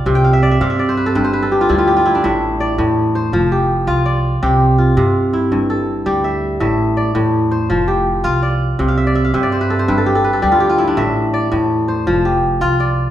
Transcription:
<<
  \new Staff \with { instrumentName = "Kora" } { \time 12/8 \key c \major \tempo 4. = 110 << { d''8 r1 r4. | e''4 d''4. c''4 g'4 f'8 d''4 | g'4 f'4. e'4 a'4 g'8 e''4 | e''4 d''4. c''4 g'4 f'8 d''4~ |
d''8 r1 r4. | e''4 d''4. c''4 g'4 f'8 d''4 | } \\ { r16 g''16 f''16 e''16 d''16 e''16 f''16 e''16 d''16 c''16 b'16 a'16 b'16 c''16 b'16 a'16 g'16 f'16 e'16 f'16 g'16 f'16 e'16 d'16~ | d'16 r1 r4. r16 | r1. | r1. |
r16 f''16 e''16 d''16 e''16 f''16 e''16 d''16 c''16 b'16 a'16 c''16 b'16 a'16 g'16 a'16 b'16 a'16 g'16 f'16 g'16 f'16 e'16 d'16~ | d'16 r1 r4. r16 | } >> }
  \new Staff \with { instrumentName = "Kora" } { \clef bass \time 12/8 \key c \major c4 r8 c4 r8 g,4 r8 g4 r8 | a,4 r8 a,4 r8 f4 r8 f'4 r8 | c4 r8 c4 r8 g,4 r8 g4 r8 | a,4 r8 a,4 r8 f4 r8 f'4 r8 |
c4 r8 c4 r8 g,4 r8 g4 r8 | a,4 r8 a,4 r8 f4 r8 f'4 r8 | }
  \new Staff \with { instrumentName = "Upright bass" } { \clef bass \time 12/8 \key c \major c,4. g,4. g,,4. d,4. | a,,4. e,4. f,,4. c,4. | c,4. g,4. g,,4. d,4. | a,,4. e,4. f,,4. c,4. |
c,4. g,4. g,,4. d,4. | a,,4. e,4. f,,4. c,4. | }
>>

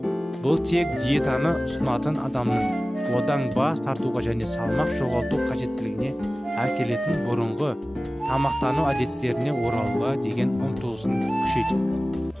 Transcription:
<<
  \new Staff \with { instrumentName = "Flute" } { \time 4/4 \key f \major \tempo 4 = 136 r4. f''8 d''8 c''4. | r4. fis''8 f''8 dis''4. | r2 d''8 c''8 \tuplet 3/2 { d''8 e''8 d''8 } | c''8 r2 f''4 ees''8 |
d''8 r2 bes''4 a''8 | gis''8 r8 e''8 f''4 r4. | r4 g''8 a''4 r4. | }
  \new Staff \with { instrumentName = "Nylon-string guitar" } { \time 4/4 \key f \major << { <a e' g'>8 r8 <a e' g'>4. <a e' g'>4. | <a cis' dis'>4. <a cis' dis'>4. <a cis' dis'>4 | <a d' f'>4 <a d' f'>4 r8 <a d' f'>4. | <c' g' b'>4. <d' ges' c''>4. <d' ges' c''>8 r8 |
<d' f' bes'>8 <d' f' bes'>4. <d' f' bes'>4 r8 <d' aes'>8~ | <d' aes'>4 <d' f' gis'>4 r8 <d' f' gis'>4 <g c' e'>8~ | <g c' e'>8 r8 <g c' e'>4 r8 <g c' e'>4. | } \\ { f2 c2 | b,2 fis2 | bes,2 f2 | a2 aes2 |
g2 d2 | e2 b,2 | a,2 e2 | } >> }
>>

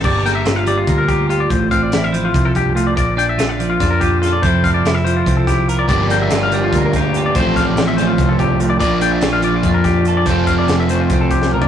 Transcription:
<<
  \new Staff \with { instrumentName = "Clean electric guitar" } { \time 7/8 \key f \major \tempo 4 = 144 d''8 g''16 e''8 f''16 d''16 f'8 bes'16 g'8 f'16 d''16 | c''8 f''16 d''8 e''16 c''16 f'8 a'16 g'8 f'16 d''16 | d''8 g''16 e''8 f''16 d''16 f'8 bes'16 g'8 f'16 d''16 | c''8 f''16 d''8 e''16 c''16 f'8 a'16 g'8 f'16 d''16 |
d''8 g''16 e''8 f''16 d''16 f'8 bes'16 g'8 f'16 d''16 | c''8 f''16 d''8 e''16 c''16 f'8 a'16 g'8 f'16 d''16 | d''8 g''16 e''8 f''16 d''16 f'8 bes'16 g'8 f'16 d''16 | c''8 f''16 d''8 e''16 c''16 f'8 a'16 g'8 f'16 d''16 | }
  \new Staff \with { instrumentName = "Clean electric guitar" } { \time 7/8 \key f \major << { bes8 bes8 f'4 bes8 f'8 g'8 | r8 c'8 e'2~ e'8 | r8 d'8 f'4 d'8 f'8 a'8 | <f c' e' a'>8 c'8 e'4 c'8 e'8 bes'8 |
r8 bes8 f'4 bes8 f'8 g'8 | <f c' a'>8 c'2. | r8 d'8 f'4 d'8 f'8 a'8 | <f c' a'>8 c'4. c'4 bes'8 | } \\ { g,4. g2 | a,4. f8 f,8 g,8 a,8 | bes,4. f2 | f,4. f2 |
g,4. g2 | a,4. f8 f,8 g,8 a,8 | bes,4. f2 | f,4. f2 | } >> }
  \new Staff \with { instrumentName = "Overdriven electric guitar" } { \time 7/8 \key f \major r2. r8 | r2. r8 | r2. r8 | r2. r8 |
<g, d g bes d'>2.~ <g, d g bes d'>8 | <a, f a c' f'>2.~ <a, f a c' f'>8 | <bes, f bes d' f'>2.~ <bes, f bes d' f'>8 | <f a c' f'>2.~ <f a c' f'>8 | }
  \new Staff \with { instrumentName = "Picked electric bass" } { \clef bass \time 7/8 \key f \major g,,4 g,,4 d,4. | a,,4 a,,4 c,4. | bes,,4 bes,,4 f,4. | f,,4 f,,4 c,4. |
g,,4 g,,4 d,4. | a,,4 a,,4 c,4. | bes,,4 bes,,4 f,4. | f,,4 f,,4 c,4. | }
  \new DrumStaff \with { instrumentName = "Drums" } \drummode { \time 7/8 <cymc bd>8 <hh sn>8 <hh sn>8 hh8 <hh bd>8 <hh bd>8 hh8 | <hh bd>8 <hh bd>8 <hh sn>8 hh8 <hh bd>8 <hh bd>8 hh8 | <hh bd>8 hh8 <hh sn>8 hh8 <hh bd sn>8 <hh bd>8 <hh sn>8 | <hh bd>8 <hh bd>8 <hh sn>8 hh8 <hh bd>8 <hh bd sn>8 hh8 |
<hh bd>8 <hh sn>8 <hh sn>8 hh8 <hh bd>8 <hh bd sn>8 hh8 | <hh bd>8 <hh bd sn>8 <hh sn>8 <hh sn>8 <hh bd>8 <hh bd>8 hh8 | <hh bd>8 hh8 <hh sn>8 hh8 <hh bd>8 <hh bd sn>8 hh8 | <hh bd>8 <hh bd>8 <hh sn>8 hh8 <hh bd>8 <hh bd>16 sn16 toml16 tomfh16 | }
>>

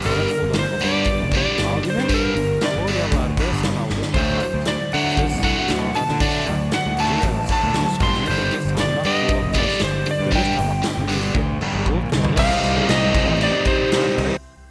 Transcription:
<<
  \new Staff \with { instrumentName = "Electric slide guitar" } { \time 4/4 \key g \minor \tempo 4 = 117 bes'4 c''8 d''4 d''4 c''8 | bes'4 d''4 r2 | c''4 d''8 fis''4 fis''4 a''8 | d''4 fis''8 a''4 a''4 c'''8 |
c''4 d''8 ees''4 d''8 c''8 d''8 | g''2. r4 | \key c \dorian f''4 ees''4 d''8 c''4. | }
  \new Staff \with { instrumentName = "Tonewheel organ" } { \time 4/4 \key g \minor r1 | r1 | r1 | r1 |
r1 | r1 | \key c \dorian <c' ees' g' ees''>1 | }
  \new Staff \with { instrumentName = "Overdriven electric guitar" } { \clef bass \time 4/4 \key g \minor <g, d g>8 <g, d>8 <g, d>8 <g, d g>8 <g, d>8 <g, d g>8 <g, d>8 <g, d>8 | <g, d g>8 <g, d>8 <g, d>8 <g, d g>8 <g, d>8 <g, d g>8 <g, d>8 <g, d>8 | <d fis a>8 <d fis>8 <d fis>8 <d fis a>8 <d fis>8 <d fis a>8 <d fis>8 <d fis>8 | <d fis a>8 <d fis>8 <d fis>8 <d fis a>8 <d fis>8 <d fis a>8 <d fis>8 <g, d g>8 |
<g, d g>8 <g, d>8 <g, d>8 <g, d g>8 <g, d>8 <g, d g>8 <g, d>8 <g, d>8 | <g, d g>8 <g, d>8 <g, d>8 <g, d g>8 <g, d>8 <g, d g>8 <g, d>8 <g, d>8 | \key c \dorian <c g c' ees' g'>1 | }
  \new Staff \with { instrumentName = "Picked electric bass" } { \clef bass \time 4/4 \key g \minor g,,8 r16 g,,8 r16 g,8. fis,,8 r16 g,,8 r16 g,16~ | g,8 g,,8 r16 g,,8. d,8 r16 g,,8 r16 g,,16 r16 | d,8 r16 d,8 r16 d8. c,8 r16 d,8 r16 d16~ | d8 d,8 r16 d,8. a,,8 r16 d,8 r16 g,,16 r16 |
g,,8 r16 g,,8 r16 g,8. fis,,8 r16 g,,8 r16 g,16~ | g,8 g,,8 r16 g,,8. d,8 r16 g,,16 bes,,8 c,8 | \key c \dorian c,16 r16 c,8 c,8 c,16 a,,8 r4 r16 c,16 r16 | }
  \new DrumStaff \with { instrumentName = "Drums" } \drummode { \time 4/4 hho8 hho8 <hho sn>8 hho8 <hho bd>8 <hho bd>8 <hho sn>8 hho16 sn16 | <hho bd>8 hho8 <hho sn>8 hho8 <hho bd>8 <hho bd>8 <hho sn>8 sn16 sn16 | <hho bd>8 hho8 <hho sn>8 hho8 <hho bd>8 <hho bd>8 <hho sn>8 hho16 sn16 | <hho bd>8 hho8 <hho sn>8 hho8 <hho bd>8 <hho bd>8 <hho sn>8 <hho bd>16 sn16 |
hho8 hho8 <hho sn>8 hho8 <hho bd>8 <hho bd>8 <hho sn>8 hho8 | <hho bd>8 hho8 <hho sn>8 hho8 <bd tommh>8 toml16 toml16 bd8 sn16 tomfh16 | <cymc bd>8 cymc8 <cymc sn>8 <cymc bd>8 cymc8 <cymc bd>8 <cymc sn>8 cymc8 | }
>>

